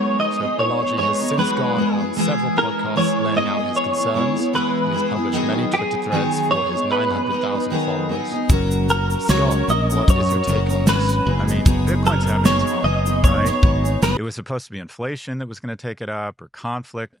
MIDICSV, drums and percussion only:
0, 0, Header, 1, 2, 480
1, 0, Start_track
1, 0, Key_signature, 5, "major"
1, 0, Tempo, 790514
1, 1319, Time_signature, 4, 2, 24, 8
1, 8604, End_track
2, 0, Start_track
2, 0, Title_t, "Drums"
2, 5159, Note_on_c, 9, 36, 108
2, 5159, Note_on_c, 9, 82, 85
2, 5220, Note_off_c, 9, 36, 0
2, 5220, Note_off_c, 9, 82, 0
2, 5289, Note_on_c, 9, 82, 60
2, 5350, Note_off_c, 9, 82, 0
2, 5399, Note_on_c, 9, 82, 51
2, 5460, Note_off_c, 9, 82, 0
2, 5528, Note_on_c, 9, 82, 51
2, 5589, Note_off_c, 9, 82, 0
2, 5639, Note_on_c, 9, 82, 79
2, 5641, Note_on_c, 9, 38, 124
2, 5700, Note_off_c, 9, 82, 0
2, 5702, Note_off_c, 9, 38, 0
2, 5774, Note_on_c, 9, 82, 57
2, 5835, Note_off_c, 9, 82, 0
2, 5883, Note_on_c, 9, 82, 55
2, 5944, Note_off_c, 9, 82, 0
2, 6012, Note_on_c, 9, 82, 73
2, 6073, Note_off_c, 9, 82, 0
2, 6120, Note_on_c, 9, 36, 96
2, 6125, Note_on_c, 9, 82, 67
2, 6181, Note_off_c, 9, 36, 0
2, 6186, Note_off_c, 9, 82, 0
2, 6255, Note_on_c, 9, 82, 64
2, 6316, Note_off_c, 9, 82, 0
2, 6361, Note_on_c, 9, 82, 61
2, 6422, Note_off_c, 9, 82, 0
2, 6495, Note_on_c, 9, 82, 52
2, 6556, Note_off_c, 9, 82, 0
2, 6600, Note_on_c, 9, 82, 79
2, 6601, Note_on_c, 9, 38, 127
2, 6660, Note_off_c, 9, 82, 0
2, 6661, Note_off_c, 9, 38, 0
2, 6732, Note_on_c, 9, 82, 59
2, 6793, Note_off_c, 9, 82, 0
2, 6972, Note_on_c, 9, 82, 57
2, 7033, Note_off_c, 9, 82, 0
2, 7080, Note_on_c, 9, 36, 113
2, 7082, Note_on_c, 9, 82, 78
2, 7141, Note_off_c, 9, 36, 0
2, 7143, Note_off_c, 9, 82, 0
2, 7211, Note_on_c, 9, 82, 60
2, 7271, Note_off_c, 9, 82, 0
2, 7322, Note_on_c, 9, 82, 54
2, 7383, Note_off_c, 9, 82, 0
2, 7450, Note_on_c, 9, 82, 56
2, 7511, Note_off_c, 9, 82, 0
2, 7560, Note_on_c, 9, 82, 82
2, 7562, Note_on_c, 9, 38, 127
2, 7621, Note_off_c, 9, 82, 0
2, 7623, Note_off_c, 9, 38, 0
2, 7695, Note_on_c, 9, 82, 55
2, 7755, Note_off_c, 9, 82, 0
2, 7931, Note_on_c, 9, 82, 69
2, 7991, Note_off_c, 9, 82, 0
2, 8038, Note_on_c, 9, 36, 96
2, 8042, Note_on_c, 9, 82, 68
2, 8099, Note_off_c, 9, 36, 0
2, 8103, Note_off_c, 9, 82, 0
2, 8170, Note_on_c, 9, 38, 37
2, 8173, Note_on_c, 9, 82, 65
2, 8231, Note_off_c, 9, 38, 0
2, 8234, Note_off_c, 9, 82, 0
2, 8275, Note_on_c, 9, 36, 108
2, 8336, Note_off_c, 9, 36, 0
2, 8411, Note_on_c, 9, 82, 54
2, 8472, Note_off_c, 9, 82, 0
2, 8516, Note_on_c, 9, 38, 127
2, 8516, Note_on_c, 9, 82, 78
2, 8576, Note_off_c, 9, 82, 0
2, 8577, Note_off_c, 9, 38, 0
2, 8604, End_track
0, 0, End_of_file